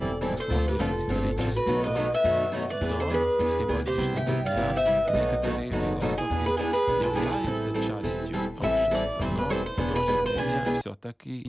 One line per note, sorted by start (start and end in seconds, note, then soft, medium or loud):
0.00 0.38 E1 medium
0.00 0.11 E3 medium
0.00 0.11 G3 medium
0.00 0.11 C4 medium
0.00 0.11 E4 medium
0.00 0.11 A4 medium
0.00 0.17 A4 medium
0.00 0.18 D5 medium
0.21 0.32 E3 medium
0.21 0.32 G3 medium
0.21 0.32 C4 medium
0.21 0.32 E4 medium
0.21 0.32 A4 medium
0.38 0.65 A4 medium
0.38 0.67 C5 medium
0.49 0.73 D2 medium
0.49 0.69 D3 medium
0.49 0.69 F3 medium
0.49 0.70 A3 medium
0.49 0.69 C4 medium
0.49 0.69 D4 medium
0.49 0.70 F4 medium
0.49 0.69 A4 medium
0.68 0.78 G4 medium
0.68 0.78 B4 medium
0.78 1.04 F1 medium
0.78 0.90 D3 medium
0.78 0.90 F3 medium
0.78 0.90 A3 medium
0.78 0.90 C4 medium
0.78 0.90 D4 medium
0.78 1.32 F4 medium
0.78 0.90 F4 medium
0.78 0.90 A4 medium
0.78 1.34 A4 medium
1.08 1.32 G1 medium
1.08 1.28 D3 medium
1.08 1.28 F3 medium
1.08 1.28 A3 medium
1.08 1.28 C4 medium
1.08 1.28 D4 medium
1.08 1.28 F4 medium
1.08 1.28 A4 medium
1.36 1.61 A1 medium
1.36 1.48 D3 medium
1.36 1.48 F3 medium
1.36 1.48 A3 medium
1.36 1.48 C4 medium
1.36 1.48 D4 medium
1.36 1.48 F4 medium
1.36 1.49 A4 medium
1.53 1.81 F#4 medium
1.53 1.82 B4 medium
1.66 2.12 B1 medium
1.66 1.86 B2 medium
1.66 1.86 D#3 medium
1.66 1.86 F#3 medium
1.66 1.86 A3 medium
1.66 1.86 B3 medium
1.66 1.86 D#4 medium
1.66 1.86 F#4 medium
1.66 1.86 A4 medium
1.83 2.10 B4 medium
1.83 2.13 D#5 medium
1.96 2.06 B2 medium
1.96 2.06 D#3 medium
1.96 2.06 F#3 medium
1.96 2.06 A3 medium
1.96 2.07 B3 medium
1.96 2.07 D#4 medium
1.96 2.06 F#4 medium
1.96 2.07 A4 medium
2.13 2.50 B4 medium
2.13 2.51 E5 medium
2.24 2.70 F#2 medium
2.24 2.43 B2 medium
2.24 2.44 D#3 medium
2.24 2.44 F#3 medium
2.24 2.44 A3 medium
2.24 2.44 B3 medium
2.24 2.44 D#4 medium
2.24 2.44 F#4 medium
2.24 2.44 A4 medium
2.51 2.63 B2 medium
2.51 2.63 D#3 medium
2.51 2.64 F#3 medium
2.51 2.64 A3 medium
2.51 2.63 B3 medium
2.51 2.63 D#4 medium
2.51 2.64 F#4 medium
2.51 2.64 A4 medium
2.69 2.97 B4 medium
2.69 3.00 D5 medium
2.81 3.28 E2 medium
2.81 3.01 E3 medium
2.81 3.01 B3 medium
2.81 3.01 D4 medium
2.81 3.01 G#4 medium
2.81 3.01 B4 medium
2.98 3.13 A4 medium
2.98 3.10 C5 medium
3.10 3.21 E3 medium
3.10 3.22 B3 medium
3.10 3.21 D4 medium
3.10 3.21 G#4 medium
3.10 3.69 G#4 medium
3.10 3.22 B4 medium
3.10 3.70 B4 medium
3.39 3.64 E2 medium
3.39 3.59 E3 medium
3.39 3.59 B3 medium
3.39 3.59 D4 medium
3.39 3.59 G#4 medium
3.39 3.59 B4 medium
3.68 3.93 D2 medium
3.68 3.79 E3 medium
3.68 3.79 B3 medium
3.68 3.80 D4 medium
3.68 3.80 G#4 medium
3.68 3.80 B4 medium
3.86 4.13 G4 medium
3.86 4.17 C5 medium
3.97 4.44 C2 medium
3.97 4.17 C3 medium
3.97 4.17 G3 medium
3.97 4.17 B3 medium
3.97 4.17 E4 medium
3.97 4.18 G4 medium
4.15 4.42 E5 medium
4.15 4.43 G5 loud
4.27 4.38 C3 medium
4.27 4.38 G3 medium
4.27 4.38 B3 medium
4.27 4.38 E4 medium
4.27 4.38 G4 medium
4.45 4.72 D5 medium
4.45 4.75 F5 medium
4.55 5.02 G1 medium
4.55 4.76 C3 medium
4.55 4.76 G3 medium
4.55 4.76 B3 medium
4.55 4.76 E4 medium
4.55 4.76 G4 medium
4.75 5.01 C5 medium
4.75 5.05 E5 medium
4.86 4.96 C3 medium
4.86 4.97 G3 medium
4.86 4.96 B3 medium
4.86 4.96 E4 medium
4.86 4.97 G4 medium
5.03 5.41 B4 medium
5.08 5.43 D#5 medium
5.13 5.60 B1 medium
5.13 5.33 B2 medium
5.13 5.34 D#3 medium
5.13 5.34 F#3 medium
5.13 5.33 A3 medium
5.13 5.34 B3 medium
5.13 5.34 D#4 medium
5.13 5.34 F#4 medium
5.13 5.34 A4 medium
5.43 5.54 B2 medium
5.43 5.54 D#3 medium
5.43 5.54 F#3 medium
5.43 5.54 A3 medium
5.43 5.54 B3 medium
5.43 5.54 D#4 medium
5.43 5.54 F#4 medium
5.43 5.55 A4 medium
5.71 6.18 F#1 medium
5.71 5.91 B2 medium
5.71 5.91 D#3 medium
5.71 5.92 F#3 medium
5.71 5.92 A3 medium
5.71 5.92 B3 medium
5.71 5.92 D#4 medium
5.71 5.92 F#4 medium
5.71 5.92 A4 medium
6.01 6.12 B2 medium
6.01 6.12 D#3 medium
6.01 6.12 F#3 medium
6.01 6.12 A3 medium
6.01 6.12 B3 medium
6.01 6.12 D#4 medium
6.01 6.12 F#4 medium
6.01 6.12 A4 medium
6.17 6.44 E4 medium
6.17 6.46 G#4 medium
6.30 6.76 E2 medium
6.30 6.50 E3 medium
6.30 6.50 B3 medium
6.30 6.50 D4 medium
6.30 6.50 G#4 medium
6.30 6.50 B4 medium
6.46 6.57 G#4 medium
6.46 6.57 B4 medium
6.57 6.70 E3 medium
6.57 6.70 B3 medium
6.57 6.70 D4 medium
6.57 6.73 E4 medium
6.57 6.73 G#4 medium
6.57 6.70 G#4 medium
6.57 6.70 B4 medium
6.73 7.00 G#4 medium
6.73 7.02 B4 loud
6.87 7.34 B1 medium
6.87 7.07 E3 medium
6.87 7.08 B3 medium
6.87 7.08 D4 medium
6.87 7.08 G#4 medium
6.87 7.08 B4 medium
7.01 7.12 F4 medium
7.01 7.15 A4 medium
7.12 7.27 E3 medium
7.12 7.29 E4 medium
7.12 7.32 G#4 medium
7.17 7.28 B3 medium
7.17 7.28 D4 medium
7.17 7.28 G#4 medium
7.17 7.28 B4 medium
7.29 8.44 E4 medium
7.29 8.46 A4 medium
7.44 7.92 A1 medium
7.44 7.66 E3 medium
7.44 7.66 G3 medium
7.44 7.66 C4 medium
7.44 7.66 E4 medium
7.44 7.66 A4 medium
7.74 7.86 E3 medium
7.74 7.86 G3 medium
7.74 7.86 C4 medium
7.74 7.86 E4 medium
7.74 7.86 A4 medium
8.03 8.50 E1 medium
8.03 8.23 E3 medium
8.03 8.23 G3 medium
8.03 8.24 C4 medium
8.03 8.24 E4 medium
8.03 8.24 A4 medium
8.33 8.44 E3 medium
8.33 8.44 G3 medium
8.33 8.44 C4 medium
8.33 8.45 E4 medium
8.33 8.45 A4 medium
8.61 9.08 A1 medium
8.61 8.82 E3 medium
8.61 8.83 G3 medium
8.61 8.83 C4 medium
8.61 8.82 E4 medium
8.61 8.83 A4 medium
8.61 8.90 E5 medium
8.91 9.02 E3 medium
8.91 9.02 G3 medium
8.91 9.02 C4 medium
8.91 9.02 E4 medium
8.91 9.02 A4 medium
8.91 9.20 D5 medium
9.20 9.66 E1 medium
9.20 9.40 E3 medium
9.20 9.40 G3 medium
9.20 9.40 C4 medium
9.20 9.40 E4 medium
9.20 9.41 A4 medium
9.20 9.38 C5 medium
9.38 9.50 B4 medium
9.49 9.60 E3 medium
9.49 9.60 G3 medium
9.49 9.61 C4 medium
9.49 9.61 E4 medium
9.49 9.61 A4 medium
9.49 9.65 C5 medium
9.66 9.93 C5 medium
9.77 10.24 E1 medium
9.77 9.97 E3 medium
9.77 9.97 B3 medium
9.77 9.97 D4 medium
9.77 9.98 G#4 medium
9.77 9.98 B4 medium
9.95 10.22 B4 medium
10.08 10.18 E3 medium
10.08 10.18 B3 medium
10.08 10.19 D4 medium
10.08 10.19 G#4 medium
10.08 10.19 B4 medium
10.26 10.37 C5 medium
10.35 10.82 B1 medium
10.35 10.56 E3 medium
10.35 10.56 B3 medium
10.35 10.57 D4 medium
10.35 10.80 G#4 medium
10.35 10.57 G#4 medium
10.35 10.57 B4 medium
10.66 10.76 E3 medium
10.66 10.77 B3 medium
10.66 10.76 D4 medium
10.66 10.77 G#4 medium
10.66 10.77 B4 medium